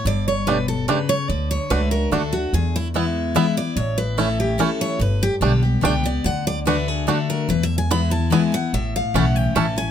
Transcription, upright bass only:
\new Staff \with { instrumentName = "Upright bass" } { \clef bass \time 3/4 \key a \mixolydian \tempo 4 = 145 g,,2. | d,4 cis,4 d,4 | e,2. | a,,2. |
g,,4 b,,4 cis,4 | d,2. | e,2. | a,,4 b,,4 a,,4 | }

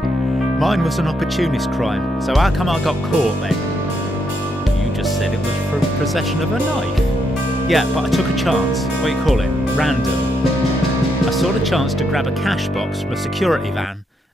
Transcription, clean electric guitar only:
\new Staff \with { instrumentName = "Clean electric guitar" } { \time 6/8 \key g \minor \tempo 4. = 52 <c bes ees'>8 g'8 bes8 ees'8 bes8 ees'8 | g,8 a'8 bes8 d'8 bes8 d'8 | g,8 a'8 bes8 d'8 bes8 d'8 | c8 g'8 bes8 ees'8 bes8 ees'8 |
c8 g'8 bes8 ees'8 bes8 ees'8 | g,8 a'8 d'8 a'8 d'8 g8 | }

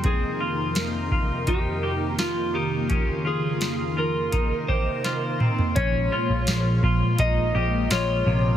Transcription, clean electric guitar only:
\new Staff \with { instrumentName = "Clean electric guitar" } { \time 4/4 \key bes \dorian \tempo 4 = 84 c'8 f'4 f'8 ees'8 g'8 f'8 ees'8 | des'8 f'4 f'8 ees'8 g'8 f'8 c'8 | des'8 f'4 f'8 ees'8 g'8 f'8 c8 | }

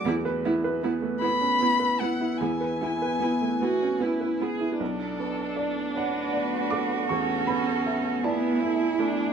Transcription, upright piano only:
\new Staff \with { instrumentName = "Upright piano" } { \time 6/8 \key e \mixolydian \tempo 4. = 52 << { r2. | r2. | r4. fis''4 d'''8 | cis'''8 b''4 a''4. | } \\ { e,16 b'16 e'16 b'16 b16 a16 b16 cis'16 b16 b'16 b16 e'16 | e,16 b'16 e'16 b'16 b16 a16 b16 cis'16 b16 b'16 b16 e'16 | b,,8 b8 d''8 cis''8 d''8 a'8 | e,8 b8 e''8 d''8 e''8 a8 | } >> }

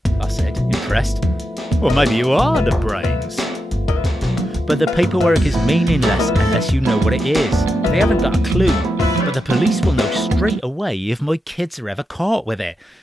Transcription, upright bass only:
\new Staff \with { instrumentName = "Upright bass" } { \clef bass \time 4/4 \key g \mixolydian \tempo 4 = 91 g,,8 r16 b,,16 r16 g,,8 r4 g,,16 r8 b,,16 f,,16 | g,,16 r16 b,,16 r8. g,,8 r16 b,,16 r16 d,16 r4 | g,,8 r16 bes,,16 b,,16 r16 g,16 r4. g,,16 r16 f,,16 | g,,8 r16 b,,16 d,16 r16 g,16 r2 r16 | }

